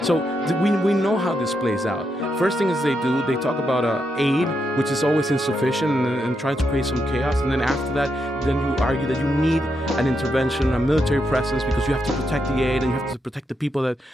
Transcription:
0.00 0.80 A#3 medium
0.00 0.81 C#4 medium
0.00 2.20 C#4 soft
0.00 0.82 F#4 medium
0.00 2.19 G#4 soft
0.00 4.37 F#5 soft
0.04 1.10 A#3 medium
0.04 1.10 C#4 medium
0.04 1.14 F#4 medium
0.04 0.82 C#5 medium
1.10 1.90 A#3 soft
1.10 1.90 C#4 soft
1.10 1.91 F#4 soft
1.10 1.91 A#4 medium
1.15 2.19 F#4 medium
1.15 1.97 C5 medium
2.20 3.27 D#3 soft
2.20 2.99 A#3 medium
2.20 3.00 D#4 medium
2.20 3.00 F#4 medium
2.20 4.39 A#4 medium
2.20 4.39 D#5 soft
2.20 3.01 D#5 medium
2.20 4.39 D#6 medium
2.24 3.28 D#4 medium
2.24 3.28 F#4 medium
2.24 3.29 A#4 medium
3.30 4.09 A#3 medium
3.30 4.38 A#3 medium
3.30 4.10 D#4 soft
3.30 4.38 D#4 medium
3.30 4.10 F#4 soft
3.30 4.11 A#4 medium
3.35 4.43 F#4 medium
4.39 5.46 G#2 medium
4.39 5.18 G#3 medium
4.39 5.19 C#4 medium
4.39 5.47 C#4 medium
4.39 5.20 F4 medium
4.39 5.47 F4 medium
4.39 8.75 G#4 medium
4.39 5.49 C#5 soft
4.39 5.20 C#5 medium
4.39 5.49 F5 soft
4.39 5.49 C#6 medium
4.43 5.52 G#4 medium
5.48 6.56 G#2 medium
5.48 6.28 G#3 medium
5.48 6.28 C4 soft
5.48 6.29 D#4 soft
5.48 6.44 D#4 medium
5.48 6.59 C5 soft
5.48 6.29 C5 medium
5.48 6.59 D#5 soft
5.48 6.58 C6 medium
5.53 6.34 A#4 medium
6.58 8.38 C#2 medium
6.58 7.66 C#3 soft
6.58 7.37 G#3 medium
6.58 7.38 C#4 medium
6.58 7.66 C#4 medium
6.58 7.38 F4 medium
6.58 7.66 F4 medium
6.58 8.77 C#5 soft
6.58 7.39 C#5 medium
6.58 8.77 F5 soft
6.58 8.77 C#6 medium
6.58 kick medium
6.58 closed hi-hat medium
6.62 7.67 G#4 medium
6.96 closed hi-hat soft
7.32 kick medium
7.32 closed hi-hat soft
7.67 8.47 G#3 medium
7.67 8.76 G#3 medium
7.67 8.48 C#4 soft
7.67 8.76 C#4 medium
7.67 8.48 F4 soft
7.67 snare medium
7.67 closed hi-hat medium
7.72 8.81 F4 medium
7.72 8.49 A#4 medium
8.05 closed hi-hat soft
8.42 8.76 D2 medium
8.42 closed hi-hat soft
8.77 10.64 D#2 medium
8.77 9.84 D#3 medium
8.77 9.56 G3 medium
8.77 9.85 A#3 medium
8.77 9.57 C#4 medium
8.77 9.58 D#4 medium
8.77 10.96 G4 medium
8.77 9.58 A#4 medium
8.77 10.96 C#5 soft
8.77 13.13 D#5 soft
8.77 10.96 A#5 medium
8.77 kick medium
8.77 closed hi-hat medium
8.81 9.86 G3 medium
8.81 9.90 D#4 medium
9.15 closed hi-hat soft
9.51 closed hi-hat soft
9.86 10.66 G3 medium
9.86 10.66 C#4 soft
9.86 10.67 D#4 soft
9.86 10.67 A#4 medium
9.86 closed hi-hat medium
9.90 10.95 A#3 medium
9.90 10.95 C#4 medium
9.90 10.72 G4 medium
9.90 snare medium
10.25 closed hi-hat soft
10.62 10.95 G1 medium
10.62 kick medium
10.62 closed hi-hat soft
10.96 12.77 G#1 medium
10.96 12.03 G#2 soft
10.96 11.75 G#3 medium
10.96 11.76 C4 medium
10.96 11.77 D#4 medium
10.96 13.13 G#4 medium
10.96 13.13 C5 medium
10.96 11.77 C5 medium
10.96 13.13 C6 medium
10.96 kick medium
10.96 closed hi-hat medium
11.00 12.05 C4 medium
11.00 12.05 D#4 medium
11.00 12.05 G#4 medium
11.35 closed hi-hat soft
11.71 kick medium
11.71 closed hi-hat soft
12.06 12.87 F#3 medium
12.06 12.85 G#3 medium
12.06 13.13 G#3 medium
12.06 12.14 B3 soft
12.06 13.13 C4 medium
12.06 12.86 D#4 medium
12.06 12.82 F4 medium
12.06 snare medium
12.06 closed hi-hat medium
12.13 12.89 C4 soft
12.45 closed hi-hat soft
12.81 13.13 C2 medium
12.81 13.13 D#4 medium
12.81 closed hi-hat soft

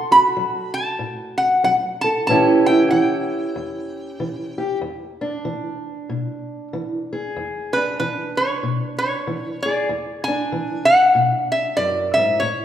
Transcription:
0.00 0.31 D3 medium
0.00 2.04 A4 medium
0.00 0.11 C6 loud
0.11 2.24 F#4 medium
0.11 0.73 B5 loud
0.37 0.95 F#3 medium
0.74 1.40 A5 loud
0.99 1.58 A2 medium
1.38 1.63 F#5 medium
1.64 2.22 F#3 medium
1.64 1.75 F#5 medium
2.01 2.25 A4 medium
2.01 2.08 A5 medium
2.27 2.86 A2 medium
2.27 2.92 E3 medium
2.27 4.80 C#4 medium
2.27 2.68 E4 medium
2.27 2.66 A5 medium
2.31 4.57 G4 medium
2.66 5.21 E4 medium
2.66 2.89 G5 medium
2.91 3.50 E3 medium
2.91 4.78 G5 medium
3.56 4.14 E2 medium
4.20 4.78 E3 medium
4.58 4.79 G4 medium
4.81 5.40 E2 medium
5.21 7.39 D4 medium
5.45 6.04 E3 medium
6.09 6.68 B2 medium
6.73 7.31 E3 medium
7.13 7.79 G#4 medium
7.36 7.94 E2 medium
7.73 9.87 D4 medium
7.73 7.97 B4 medium
8.00 8.58 E3 medium
8.00 8.37 B4 medium
8.37 8.97 C#5 medium
8.63 9.21 B2 medium
8.98 9.62 C#5 medium
9.27 9.85 E3 medium
9.63 9.87 G#4 medium
9.63 10.28 D5 medium
9.89 10.47 E2 medium
10.24 10.85 G#5 loud
10.28 12.39 D4 medium
10.52 11.10 E3 medium
10.85 11.47 F#5 loud
11.15 11.73 B2 medium
11.52 11.78 E5 medium
11.77 12.16 F#2 medium
11.77 12.17 D5 medium
12.14 12.42 G#2 medium
12.14 12.41 E5 medium
12.40 12.65 A2 medium
12.40 12.65 C#5 medium

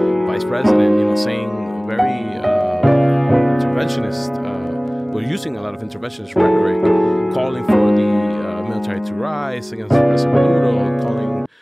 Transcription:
0.00 0.66 F#3 medium
0.00 0.66 E4 medium
0.00 0.66 G#4 medium
0.00 0.65 A4 medium
0.00 0.67 B4 medium
0.64 2.31 G#3 medium
0.64 2.31 D#4 medium
0.64 2.32 F#4 medium
0.64 2.33 C5 loud
1.99 2.39 F#5 medium
2.44 2.83 D#5 medium
2.83 3.26 C#3 medium
2.83 3.26 B3 medium
2.83 3.27 F4 medium
2.83 3.27 D5 loud
3.29 4.96 C#3 medium
3.29 4.96 B3 medium
3.29 4.97 F4 medium
3.29 4.98 B4 medium
6.36 6.78 F#3 medium
6.36 6.79 E4 medium
6.36 6.80 G#4 medium
6.40 6.80 A4 loud
6.82 7.70 F#3 medium
6.82 7.71 E4 medium
6.82 7.72 G#4 medium
6.86 7.72 A4 medium
7.68 9.36 G#3 medium
7.68 9.36 D#4 medium
7.68 9.37 F#4 medium
7.73 9.38 C5 medium
9.90 10.31 C#3 medium
9.90 10.32 B3 medium
9.90 10.33 F4 medium
9.90 10.34 D5 medium
10.33 11.46 C#3 medium
10.33 11.46 B3 medium
10.33 11.46 F4 medium
10.33 11.46 C#5 medium

